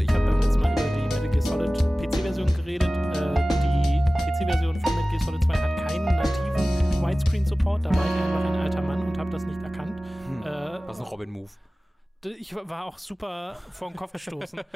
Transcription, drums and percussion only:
0.09 kick loud
0.09 closed hi-hat medium
0.09 shaker medium
0.32 high conga medium
0.32 shaker soft
0.42 closed hi-hat medium
0.42 shaker soft
0.64 kick medium
0.64 shaker medium
0.77 snare loud
0.77 closed hi-hat medium
0.77 shaker soft
0.99 shaker medium
1.10 closed hi-hat medium
1.10 low conga medium
1.10 shaker soft
1.32 kick medium
1.32 high conga soft
1.32 shaker soft
1.44 closed hi-hat loud
1.44 shaker medium
1.67 high conga medium
1.67 shaker soft
1.78 kick medium
1.78 closed hi-hat medium
1.78 shaker soft
2.00 high conga medium
2.00 shaker soft
2.12 snare loud
2.12 closed hi-hat loud
2.12 shaker medium
2.35 shaker soft
2.47 kick medium
2.47 snare soft
2.47 closed hi-hat medium
2.47 low conga medium
2.47 shaker soft
2.69 shaker soft
2.81 kick loud
2.81 closed hi-hat medium
2.81 shaker medium
3.04 high conga medium
3.04 shaker soft
3.14 closed hi-hat medium
3.14 shaker soft
3.36 kick medium
3.36 shaker medium
3.50 snare loud
3.50 closed hi-hat medium
3.50 shaker soft
3.71 shaker soft
3.84 closed hi-hat medium
3.84 low conga medium
3.84 shaker medium
4.06 kick medium
4.06 high conga soft
4.06 shaker soft
4.18 closed hi-hat medium
4.18 shaker medium
4.41 high conga medium
4.41 shaker soft
4.52 kick loud
4.52 closed hi-hat medium
4.52 shaker soft
4.75 high conga medium
4.75 shaker soft
4.86 snare loud
4.86 closed hi-hat loud
4.86 shaker medium
5.09 shaker soft
5.22 closed hi-hat medium
5.22 low conga medium
5.22 shaker soft
5.42 kick loud
5.42 shaker soft
5.55 kick loud
5.55 closed hi-hat medium
5.55 shaker medium
5.77 high conga medium
5.77 shaker soft
5.89 closed hi-hat medium
5.89 high conga soft
5.89 shaker soft
6.10 kick medium
6.10 shaker soft
6.24 snare loud
6.24 closed hi-hat medium
6.24 shaker soft
6.45 shaker medium
6.57 open hi-hat medium
6.57 low conga medium
6.57 shaker soft
6.79 kick medium
6.79 shaker soft
6.90 closed hi-hat medium
6.90 shaker medium
7.13 high conga medium
7.13 shaker soft
7.26 kick loud
7.26 closed hi-hat medium
7.26 shaker soft
7.46 high conga medium
7.46 shaker soft
7.59 shaker medium
7.81 shaker soft
7.92 kick loud
7.92 crash medium
7.92 high conga medium

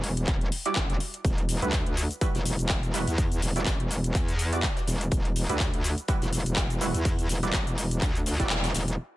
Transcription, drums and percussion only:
0.04 open hi-hat medium
0.17 closed hi-hat soft
0.27 kick loud
0.27 clap medium
0.27 closed hi-hat medium
0.41 closed hi-hat soft
0.52 open hi-hat loud
0.66 closed hi-hat medium
0.76 kick loud
0.76 clap loud
0.76 closed hi-hat medium
0.90 closed hi-hat soft
1.00 open hi-hat medium
1.14 closed hi-hat soft
1.25 kick loud
1.25 closed hi-hat medium
1.25 shaker soft
1.38 closed hi-hat soft
1.49 closed hi-hat medium
1.49 open hi-hat loud
1.49 shaker medium
1.62 closed hi-hat soft
1.62 shaker soft
1.72 kick loud
1.72 snare loud
1.72 clap loud
1.72 closed hi-hat medium
1.72 shaker soft
1.86 closed hi-hat soft
1.97 closed hi-hat medium
1.97 open hi-hat medium
1.97 shaker medium
2.11 closed hi-hat soft
2.11 shaker soft
2.21 kick loud
2.21 closed hi-hat medium
2.21 shaker soft
2.35 snare medium
2.35 closed hi-hat soft
2.35 shaker soft
2.45 closed hi-hat medium
2.45 open hi-hat loud
2.45 shaker medium
2.59 closed hi-hat medium
2.59 shaker soft
2.69 kick loud
2.69 snare loud
2.69 clap loud
2.69 closed hi-hat medium
2.69 shaker soft
2.83 closed hi-hat soft
2.83 shaker soft
2.94 closed hi-hat medium
2.94 open hi-hat medium
2.94 shaker medium
3.07 closed hi-hat soft
3.07 shaker soft
3.18 kick loud
3.18 closed hi-hat medium
3.18 open hi-hat medium
3.18 shaker soft
3.32 closed hi-hat soft
3.32 shaker soft
3.42 snare medium
3.42 closed hi-hat medium
3.42 open hi-hat medium
3.42 shaker medium
3.56 closed hi-hat medium
3.56 shaker soft
3.66 kick loud
3.66 snare loud
3.66 clap loud
3.66 closed hi-hat medium
3.66 shaker soft
3.80 closed hi-hat soft
3.91 closed hi-hat medium
3.91 open hi-hat medium
3.91 shaker medium
4.04 closed hi-hat soft
4.04 shaker soft
4.14 kick loud
4.14 clap medium
4.14 closed hi-hat medium
4.14 shaker soft
4.28 closed hi-hat soft
4.28 shaker soft
4.39 closed hi-hat medium
4.39 open hi-hat loud
4.39 shaker medium
4.53 closed hi-hat medium
4.53 shaker soft
4.63 kick loud
4.63 snare loud
4.63 clap loud
4.63 closed hi-hat medium
4.63 shaker soft
4.76 snare medium
4.76 closed hi-hat soft
4.76 shaker soft
4.87 snare medium
4.87 closed hi-hat medium
4.87 open hi-hat medium
4.87 shaker medium
5.01 closed hi-hat medium
5.01 shaker soft
5.11 kick loud
5.11 closed hi-hat medium
5.11 shaker soft
5.25 closed hi-hat soft
5.36 closed hi-hat medium
5.36 open hi-hat loud
5.36 shaker medium
5.49 closed hi-hat medium
5.49 shaker soft
5.60 kick loud
5.60 snare loud
5.60 clap loud
5.60 closed hi-hat medium
5.60 shaker soft
5.74 closed hi-hat soft
5.84 closed hi-hat medium
5.84 open hi-hat medium
5.84 shaker medium
5.98 closed hi-hat medium
5.98 shaker soft
6.08 kick loud
6.08 closed hi-hat medium
6.08 shaker soft
6.22 snare medium
6.22 closed hi-hat soft
6.22 shaker soft
6.33 closed hi-hat medium
6.33 open hi-hat loud
6.33 shaker medium
6.46 closed hi-hat medium
6.46 shaker soft
6.56 kick loud
6.56 snare loud
6.56 clap loud
6.56 closed hi-hat medium
6.56 shaker soft
6.70 closed hi-hat soft
6.70 shaker soft
6.81 closed hi-hat medium
6.81 open hi-hat medium
6.81 shaker medium
6.94 closed hi-hat medium
6.94 closed hi-hat soft
6.94 shaker soft
7.05 kick loud
7.05 closed hi-hat medium
7.05 open hi-hat medium
7.05 shaker soft
7.19 closed hi-hat soft
7.19 shaker soft
7.29 snare medium
7.29 closed hi-hat medium
7.29 open hi-hat medium
7.29 shaker medium
7.43 closed hi-hat medium
7.43 shaker soft
7.53 kick loud
7.53 snare loud
7.53 clap loud
7.53 closed hi-hat medium
7.53 shaker soft
7.67 closed hi-hat soft
7.67 shaker soft
7.77 closed hi-hat medium
7.77 open hi-hat medium
7.77 shaker medium
7.91 closed hi-hat medium
7.91 shaker soft
8.01 kick loud
8.01 clap medium
8.01 closed hi-hat medium
8.01 shaker soft
8.16 closed hi-hat soft
8.16 shaker soft
8.26 snare loud
8.26 closed hi-hat medium
8.26 open hi-hat loud
8.26 shaker medium
8.40 kick medium
8.40 snare soft
8.40 closed hi-hat medium
8.40 shaker soft
8.50 snare medium
8.50 clap loud
8.50 closed hi-hat medium
8.50 shaker soft
8.64 snare loud
8.64 closed hi-hat medium
8.64 closed hi-hat soft
8.64 shaker soft
8.75 snare loud
8.75 closed hi-hat medium
8.75 open hi-hat medium
8.75 shaker medium
8.88 closed hi-hat medium
8.88 shaker soft

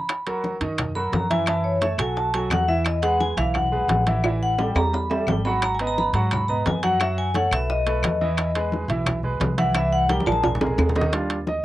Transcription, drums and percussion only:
0.09 high bongo medium
0.09 high conga soft
0.09 high timbale medium
0.09 claves medium
0.26 high bongo soft
0.26 high conga soft
0.26 high timbale medium
0.44 high bongo medium
0.44 high conga medium
0.61 high bongo soft
0.61 high timbale medium
0.78 high bongo medium
0.78 high conga soft
0.78 low conga medium
0.78 high timbale medium
0.78 claves medium
0.97 high conga soft
1.13 high bongo medium
1.13 low bongo medium
1.13 high conga medium
1.13 high timbale medium
1.13 low timbale medium
1.31 high bongo soft
1.31 high conga medium
1.31 high timbale medium
1.46 high bongo medium
1.46 high conga soft
1.46 high timbale medium
1.46 claves medium
1.65 high conga soft
1.82 high bongo medium
1.82 high conga medium
1.82 high timbale medium
1.99 high bongo soft
1.99 high conga soft
1.99 high timbale loud
1.99 claves medium
2.17 high bongo medium
2.17 high conga soft
2.34 high bongo soft
2.34 high conga soft
2.34 high timbale medium
2.50 high bongo medium
2.50 low bongo loud
2.50 high conga medium
2.50 high timbale medium
2.50 low timbale medium
2.50 claves medium
2.69 high bongo soft
2.85 high bongo medium
2.85 high conga soft
2.85 high timbale medium
2.85 claves medium
3.03 high bongo soft
3.03 high conga soft
3.03 high timbale medium
3.20 high bongo medium
3.20 high conga medium
3.38 high bongo soft
3.38 high timbale medium
3.54 high bongo medium
3.54 high conga soft
3.54 low conga medium
3.54 high timbale medium
3.54 claves medium
3.73 high conga soft
3.73 low conga medium
3.89 high bongo medium
3.89 low bongo medium
3.89 high conga medium
3.89 high timbale medium
3.89 low timbale medium
4.07 high bongo soft
4.07 high conga medium
4.07 high timbale medium
4.24 high bongo medium
4.24 high timbale medium
4.24 claves medium
4.42 high conga soft
4.58 high bongo medium
4.58 high conga medium
4.58 low timbale medium
4.76 high bongo soft
4.76 low timbale loud
4.76 claves medium
4.94 high bongo medium
4.94 high conga soft
4.94 low timbale medium
5.11 high bongo soft
5.11 high conga soft
5.11 low timbale loud
5.27 high bongo medium
5.27 low bongo medium
5.27 high conga medium
5.27 low timbale medium
5.27 claves medium
5.45 high bongo soft
5.45 low timbale medium
5.62 high bongo medium
5.62 high conga soft
5.62 high timbale medium
5.62 claves medium
5.79 high bongo soft
5.79 high conga soft
5.79 high timbale medium
5.98 high bongo medium
5.98 high conga medium
6.14 high bongo soft
6.14 high conga soft
6.14 high timbale medium
6.31 high bongo medium
6.31 high conga soft
6.31 low conga medium
6.31 high timbale medium
6.31 claves medium
6.50 high conga soft
6.50 low conga medium
6.66 high bongo medium
6.66 low bongo medium
6.66 high conga medium
6.66 high timbale medium
6.66 low timbale medium
6.83 high bongo soft
6.83 high conga medium
6.83 high timbale medium
7.00 high bongo medium
7.00 high timbale medium
7.00 claves medium
7.17 high conga soft
7.34 high bongo medium
7.34 high conga loud
7.34 high timbale medium
7.51 high bongo soft
7.51 high timbale loud
7.51 claves medium
7.69 high bongo medium
7.69 high conga soft
7.87 high bongo soft
7.87 high conga soft
7.87 high timbale medium
8.03 high bongo medium
8.03 low bongo medium
8.03 high conga medium
8.03 high timbale medium
8.03 claves medium
8.21 high bongo soft
8.37 high bongo medium
8.37 high conga soft
8.37 high timbale medium
8.37 claves medium
8.55 high bongo soft
8.55 high conga soft
8.55 high timbale medium
8.72 high bongo medium
8.72 high conga loud
8.89 high bongo soft
8.89 high conga soft
8.89 high timbale medium
9.06 high bongo medium
9.06 high conga soft
9.06 low conga medium
9.06 high timbale medium
9.06 claves medium
9.23 high conga soft
9.23 low conga medium
9.41 high bongo medium
9.41 low bongo medium
9.41 high conga medium
9.41 high timbale medium
9.41 low timbale medium
9.58 high bongo soft
9.58 high conga medium
9.58 high timbale medium
9.75 high bongo medium
9.75 high conga soft
9.75 high timbale medium
9.75 claves medium
9.92 high conga soft
10.09 high bongo medium
10.09 high conga medium
10.09 high timbale medium
10.20 high conga loud
10.27 high bongo soft
10.27 high timbale loud
10.27 claves medium
10.32 high conga loud
10.44 high bongo medium
10.44 low conga loud
10.44 high timbale medium
10.55 low conga medium
10.61 high bongo loud
10.61 low timbale medium
10.67 low conga medium
10.78 high bongo loud
10.78 low timbale medium
10.78 claves medium
10.89 low conga medium
10.96 low bongo medium
10.96 low timbale medium
11.01 low conga loud
11.13 high bongo medium
11.13 high conga soft
11.13 high timbale medium
11.30 high bongo soft
11.30 high conga soft
11.30 high timbale medium
11.47 high bongo medium
11.47 high conga medium

